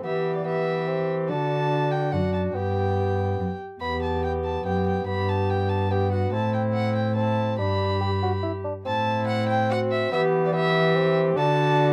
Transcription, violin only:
0, 0, Header, 1, 2, 480
1, 0, Start_track
1, 0, Tempo, 419287
1, 47, Time_signature, 3, 2, 24, 8
1, 13652, End_track
2, 0, Start_track
2, 0, Title_t, "Violin"
2, 0, Program_c, 0, 40
2, 54, Note_on_c, 0, 76, 73
2, 398, Note_off_c, 0, 76, 0
2, 405, Note_on_c, 0, 74, 59
2, 521, Note_off_c, 0, 74, 0
2, 531, Note_on_c, 0, 76, 80
2, 1228, Note_off_c, 0, 76, 0
2, 1472, Note_on_c, 0, 81, 91
2, 2188, Note_on_c, 0, 79, 80
2, 2205, Note_off_c, 0, 81, 0
2, 2429, Note_on_c, 0, 78, 77
2, 2446, Note_off_c, 0, 79, 0
2, 2665, Note_off_c, 0, 78, 0
2, 2672, Note_on_c, 0, 81, 65
2, 2763, Note_off_c, 0, 81, 0
2, 2911, Note_on_c, 0, 79, 77
2, 4096, Note_off_c, 0, 79, 0
2, 4357, Note_on_c, 0, 83, 83
2, 4583, Note_off_c, 0, 83, 0
2, 4606, Note_on_c, 0, 81, 67
2, 4840, Note_off_c, 0, 81, 0
2, 4847, Note_on_c, 0, 79, 78
2, 4938, Note_off_c, 0, 79, 0
2, 5086, Note_on_c, 0, 81, 71
2, 5320, Note_off_c, 0, 81, 0
2, 5330, Note_on_c, 0, 79, 74
2, 5563, Note_off_c, 0, 79, 0
2, 5570, Note_on_c, 0, 79, 68
2, 5794, Note_off_c, 0, 79, 0
2, 5801, Note_on_c, 0, 83, 84
2, 6053, Note_on_c, 0, 81, 78
2, 6071, Note_off_c, 0, 83, 0
2, 6292, Note_on_c, 0, 79, 86
2, 6309, Note_off_c, 0, 81, 0
2, 6515, Note_on_c, 0, 81, 80
2, 6532, Note_off_c, 0, 79, 0
2, 6766, Note_on_c, 0, 79, 79
2, 6783, Note_off_c, 0, 81, 0
2, 6996, Note_off_c, 0, 79, 0
2, 7002, Note_on_c, 0, 78, 74
2, 7231, Note_off_c, 0, 78, 0
2, 7238, Note_on_c, 0, 81, 86
2, 7473, Note_off_c, 0, 81, 0
2, 7485, Note_on_c, 0, 79, 71
2, 7577, Note_off_c, 0, 79, 0
2, 7706, Note_on_c, 0, 78, 95
2, 7948, Note_off_c, 0, 78, 0
2, 7959, Note_on_c, 0, 79, 76
2, 8186, Note_off_c, 0, 79, 0
2, 8193, Note_on_c, 0, 81, 77
2, 8670, Note_off_c, 0, 81, 0
2, 8683, Note_on_c, 0, 83, 83
2, 9634, Note_off_c, 0, 83, 0
2, 10146, Note_on_c, 0, 81, 97
2, 10589, Note_off_c, 0, 81, 0
2, 10616, Note_on_c, 0, 78, 107
2, 10852, Note_off_c, 0, 78, 0
2, 10859, Note_on_c, 0, 79, 99
2, 11094, Note_off_c, 0, 79, 0
2, 11113, Note_on_c, 0, 78, 108
2, 11205, Note_off_c, 0, 78, 0
2, 11351, Note_on_c, 0, 76, 96
2, 11581, Note_off_c, 0, 76, 0
2, 11594, Note_on_c, 0, 76, 107
2, 11685, Note_off_c, 0, 76, 0
2, 11967, Note_on_c, 0, 74, 82
2, 12070, Note_off_c, 0, 74, 0
2, 12078, Note_on_c, 0, 76, 109
2, 12770, Note_off_c, 0, 76, 0
2, 13025, Note_on_c, 0, 81, 111
2, 13652, Note_off_c, 0, 81, 0
2, 13652, End_track
0, 0, End_of_file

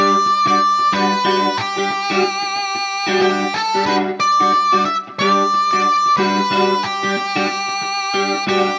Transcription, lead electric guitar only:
0, 0, Header, 1, 2, 480
1, 0, Start_track
1, 0, Tempo, 657174
1, 908, Time_signature, 4, 2, 24, 8
1, 6415, End_track
2, 0, Start_track
2, 0, Title_t, "Lead electric guitar"
2, 0, Program_c, 0, 29
2, 0, Note_on_c, 0, 74, 110
2, 338, Note_off_c, 0, 74, 0
2, 347, Note_on_c, 0, 74, 96
2, 681, Note_on_c, 0, 71, 102
2, 685, Note_off_c, 0, 74, 0
2, 1151, Note_on_c, 0, 67, 93
2, 1168, Note_off_c, 0, 71, 0
2, 2345, Note_off_c, 0, 67, 0
2, 2354, Note_on_c, 0, 67, 91
2, 2586, Note_on_c, 0, 69, 83
2, 2597, Note_off_c, 0, 67, 0
2, 2819, Note_off_c, 0, 69, 0
2, 2822, Note_on_c, 0, 71, 105
2, 2887, Note_off_c, 0, 71, 0
2, 3067, Note_on_c, 0, 74, 99
2, 3542, Note_off_c, 0, 74, 0
2, 3545, Note_on_c, 0, 76, 107
2, 3610, Note_off_c, 0, 76, 0
2, 3790, Note_on_c, 0, 74, 108
2, 4162, Note_off_c, 0, 74, 0
2, 4170, Note_on_c, 0, 74, 94
2, 4503, Note_off_c, 0, 74, 0
2, 4506, Note_on_c, 0, 71, 91
2, 4993, Note_on_c, 0, 67, 97
2, 5000, Note_off_c, 0, 71, 0
2, 6160, Note_off_c, 0, 67, 0
2, 6199, Note_on_c, 0, 67, 90
2, 6415, Note_off_c, 0, 67, 0
2, 6415, End_track
0, 0, End_of_file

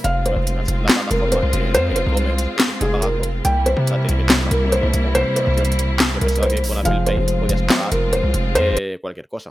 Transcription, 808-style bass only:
0, 0, Header, 1, 2, 480
1, 0, Start_track
1, 0, Key_signature, -4, "minor"
1, 0, Tempo, 425532
1, 49, Time_signature, 4, 2, 24, 8
1, 9913, End_track
2, 0, Start_track
2, 0, Title_t, "808-style bass"
2, 0, Program_c, 0, 38
2, 49, Note_on_c, 0, 29, 109
2, 395, Note_off_c, 0, 29, 0
2, 409, Note_on_c, 0, 29, 104
2, 755, Note_off_c, 0, 29, 0
2, 769, Note_on_c, 0, 29, 104
2, 999, Note_off_c, 0, 29, 0
2, 1249, Note_on_c, 0, 29, 105
2, 1489, Note_on_c, 0, 28, 100
2, 1506, Note_off_c, 0, 29, 0
2, 1603, Note_off_c, 0, 28, 0
2, 1609, Note_on_c, 0, 36, 98
2, 1724, Note_off_c, 0, 36, 0
2, 1729, Note_on_c, 0, 29, 102
2, 1968, Note_on_c, 0, 41, 98
2, 1985, Note_off_c, 0, 29, 0
2, 2149, Note_on_c, 0, 29, 98
2, 2166, Note_off_c, 0, 41, 0
2, 2320, Note_off_c, 0, 29, 0
2, 2329, Note_on_c, 0, 36, 103
2, 2790, Note_off_c, 0, 36, 0
2, 3169, Note_on_c, 0, 29, 102
2, 3860, Note_off_c, 0, 29, 0
2, 3889, Note_on_c, 0, 36, 112
2, 4235, Note_off_c, 0, 36, 0
2, 4249, Note_on_c, 0, 48, 102
2, 4594, Note_off_c, 0, 48, 0
2, 4609, Note_on_c, 0, 36, 105
2, 5070, Note_off_c, 0, 36, 0
2, 5089, Note_on_c, 0, 36, 99
2, 5434, Note_off_c, 0, 36, 0
2, 5449, Note_on_c, 0, 36, 102
2, 5564, Note_off_c, 0, 36, 0
2, 5570, Note_on_c, 0, 36, 99
2, 5915, Note_off_c, 0, 36, 0
2, 6169, Note_on_c, 0, 36, 104
2, 6975, Note_off_c, 0, 36, 0
2, 7009, Note_on_c, 0, 36, 108
2, 7489, Note_on_c, 0, 34, 93
2, 7506, Note_off_c, 0, 36, 0
2, 7609, Note_on_c, 0, 36, 101
2, 7626, Note_off_c, 0, 34, 0
2, 7723, Note_off_c, 0, 36, 0
2, 7729, Note_on_c, 0, 29, 108
2, 8075, Note_off_c, 0, 29, 0
2, 8089, Note_on_c, 0, 29, 102
2, 8435, Note_off_c, 0, 29, 0
2, 8449, Note_on_c, 0, 29, 106
2, 8680, Note_off_c, 0, 29, 0
2, 8929, Note_on_c, 0, 29, 106
2, 9169, Note_on_c, 0, 28, 98
2, 9186, Note_off_c, 0, 29, 0
2, 9283, Note_off_c, 0, 28, 0
2, 9289, Note_on_c, 0, 36, 100
2, 9404, Note_off_c, 0, 36, 0
2, 9409, Note_on_c, 0, 29, 103
2, 9648, Note_on_c, 0, 41, 96
2, 9665, Note_off_c, 0, 29, 0
2, 9828, Note_on_c, 0, 29, 101
2, 9845, Note_off_c, 0, 41, 0
2, 9913, Note_off_c, 0, 29, 0
2, 9913, End_track
0, 0, End_of_file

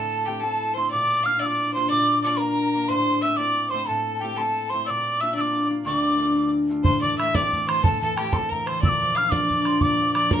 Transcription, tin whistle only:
0, 0, Header, 1, 2, 480
1, 0, Start_track
1, 0, Tempo, 330215
1, 1321, Time_signature, 6, 3, 24, 8
1, 15117, End_track
2, 0, Start_track
2, 0, Title_t, "Tin whistle"
2, 0, Program_c, 0, 75
2, 0, Note_on_c, 0, 81, 100
2, 404, Note_on_c, 0, 79, 88
2, 426, Note_off_c, 0, 81, 0
2, 629, Note_on_c, 0, 81, 89
2, 651, Note_off_c, 0, 79, 0
2, 1106, Note_off_c, 0, 81, 0
2, 1119, Note_on_c, 0, 84, 91
2, 1319, Note_off_c, 0, 84, 0
2, 1341, Note_on_c, 0, 86, 112
2, 1829, Note_on_c, 0, 89, 94
2, 1851, Note_off_c, 0, 86, 0
2, 2053, Note_on_c, 0, 88, 77
2, 2075, Note_off_c, 0, 89, 0
2, 2122, Note_on_c, 0, 86, 84
2, 2136, Note_off_c, 0, 88, 0
2, 2526, Note_off_c, 0, 86, 0
2, 2535, Note_on_c, 0, 84, 89
2, 2745, Note_off_c, 0, 84, 0
2, 2769, Note_on_c, 0, 86, 108
2, 3219, Note_off_c, 0, 86, 0
2, 3248, Note_on_c, 0, 86, 83
2, 3472, Note_on_c, 0, 82, 96
2, 3493, Note_off_c, 0, 86, 0
2, 4192, Note_on_c, 0, 84, 96
2, 4213, Note_off_c, 0, 82, 0
2, 4678, Note_off_c, 0, 84, 0
2, 4687, Note_on_c, 0, 88, 81
2, 4896, Note_on_c, 0, 86, 90
2, 4917, Note_off_c, 0, 88, 0
2, 5389, Note_on_c, 0, 84, 88
2, 5411, Note_off_c, 0, 86, 0
2, 5642, Note_on_c, 0, 81, 84
2, 5664, Note_off_c, 0, 84, 0
2, 6107, Note_on_c, 0, 79, 74
2, 6128, Note_off_c, 0, 81, 0
2, 6361, Note_on_c, 0, 84, 72
2, 6383, Note_off_c, 0, 79, 0
2, 6408, Note_on_c, 0, 81, 79
2, 6422, Note_off_c, 0, 84, 0
2, 6823, Note_on_c, 0, 84, 85
2, 6845, Note_off_c, 0, 81, 0
2, 7057, Note_off_c, 0, 84, 0
2, 7066, Note_on_c, 0, 88, 104
2, 7127, Note_on_c, 0, 86, 113
2, 7141, Note_off_c, 0, 88, 0
2, 7574, Note_on_c, 0, 88, 95
2, 7596, Note_off_c, 0, 86, 0
2, 7798, Note_off_c, 0, 88, 0
2, 7806, Note_on_c, 0, 88, 81
2, 7864, Note_on_c, 0, 86, 88
2, 7879, Note_off_c, 0, 88, 0
2, 8257, Note_off_c, 0, 86, 0
2, 8517, Note_on_c, 0, 85, 79
2, 8692, Note_off_c, 0, 85, 0
2, 8692, Note_on_c, 0, 86, 79
2, 9440, Note_off_c, 0, 86, 0
2, 9960, Note_on_c, 0, 84, 96
2, 10208, Note_on_c, 0, 86, 84
2, 10230, Note_off_c, 0, 84, 0
2, 10434, Note_off_c, 0, 86, 0
2, 10442, Note_on_c, 0, 88, 83
2, 10687, Note_on_c, 0, 86, 79
2, 10709, Note_off_c, 0, 88, 0
2, 11166, Note_on_c, 0, 84, 87
2, 11188, Note_off_c, 0, 86, 0
2, 11395, Note_off_c, 0, 84, 0
2, 11404, Note_on_c, 0, 81, 108
2, 11644, Note_off_c, 0, 81, 0
2, 11654, Note_on_c, 0, 81, 80
2, 11873, Note_on_c, 0, 79, 77
2, 11895, Note_off_c, 0, 81, 0
2, 12109, Note_on_c, 0, 84, 73
2, 12131, Note_off_c, 0, 79, 0
2, 12162, Note_on_c, 0, 81, 79
2, 12176, Note_off_c, 0, 84, 0
2, 12381, Note_on_c, 0, 82, 84
2, 12403, Note_off_c, 0, 81, 0
2, 12618, Note_on_c, 0, 84, 82
2, 12639, Note_off_c, 0, 82, 0
2, 12842, Note_off_c, 0, 84, 0
2, 12857, Note_on_c, 0, 88, 99
2, 12921, Note_on_c, 0, 86, 108
2, 12936, Note_off_c, 0, 88, 0
2, 13335, Note_on_c, 0, 89, 97
2, 13357, Note_off_c, 0, 86, 0
2, 13534, Note_on_c, 0, 86, 91
2, 13556, Note_off_c, 0, 89, 0
2, 14053, Note_on_c, 0, 84, 97
2, 14075, Note_off_c, 0, 86, 0
2, 14266, Note_on_c, 0, 86, 114
2, 14288, Note_off_c, 0, 84, 0
2, 14741, Note_off_c, 0, 86, 0
2, 14750, Note_on_c, 0, 86, 94
2, 14974, Note_off_c, 0, 86, 0
2, 15022, Note_on_c, 0, 82, 87
2, 15117, Note_off_c, 0, 82, 0
2, 15117, End_track
0, 0, End_of_file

